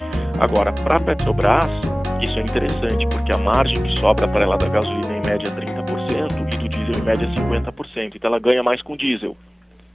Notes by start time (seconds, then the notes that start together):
Already playing: D#2 C4 D#4 C5 D#5
0.13 C#2 A#3, high conga, high timbale, low timbale
0.34 F3 F4 F5, high conga, high timbale
0.48 low timbale
0.55 G#3 C#4 G#4 C5, high bongo, high conga, high timbale
0.77 F3 F4 F5, high conga, high timbale
0.98 high bongo, high conga, low timbale
1.19 G#1 F3 F4 F5, high bongo, high conga, low conga, high timbale
1.41 F4, high bongo, high conga, low conga
1.62 G#3 D#4 G#4 C5, high bongo, high conga, high timbale
1.83 F#1 C#4, high bongo, low bongo, high conga, high timbale, low timbale
2.05 F#3 C#4 F#4 F#5, high bongo, high conga, high timbale
2.22 D4
2.26 F#3 D#4 F#4 F#5, high bongo, high conga
2.48 F#3 C4 F#4 F#5, high conga, high timbale
2.68 high bongo, high conga, high timbale, low timbale
2.89 C#2 A#3 A#4 C#5, high bongo, high conga
3.11 high bongo, high conga, high timbale
3.32 A#3 A#4 C#5, high bongo, high conga, high timbale
3.54 B1 A#3, high bongo, low bongo, high conga, high timbale, low timbale
3.75 F#3 F#4 F#5, high bongo, high conga, high timbale
3.96 A3 C#4 A4 B4, high bongo, high conga, high timbale
4.18 F#3 F#4 F#5, high conga, high timbale
4.39 high bongo, high conga, low timbale
4.60 F#2 F#3 F#4 F#5, high bongo, high conga, low conga, high timbale
4.81 F4, high bongo, high conga
5.03 A3 D#4 A4 B4, high bongo, high conga, high timbale
5.23 G#2, high bongo, low bongo, high conga, high timbale, low timbale
5.45 F#3 C4 F#4 F#5, high bongo, high conga, high timbale
5.66 F#3 F#4 F#5, high bongo, high conga
5.87 F#3 F#4 F#5, high conga, high timbale
6.09 high bongo, high conga, high timbale, low timbale
6.30 D#2 C4 C5 D#5, high bongo, high conga
6.51 high bongo, high conga, high timbale
6.72 C4 C5 D#5, high bongo, high conga, high timbale
6.94 C#2, high bongo, low bongo, high conga, high timbale, low timbale
7.15 F3 F4 F5, high bongo, high conga, high timbale
7.36 C#2 C#3 G#3 C4 C#4 F4 G#4, low bongo, low conga, low timbale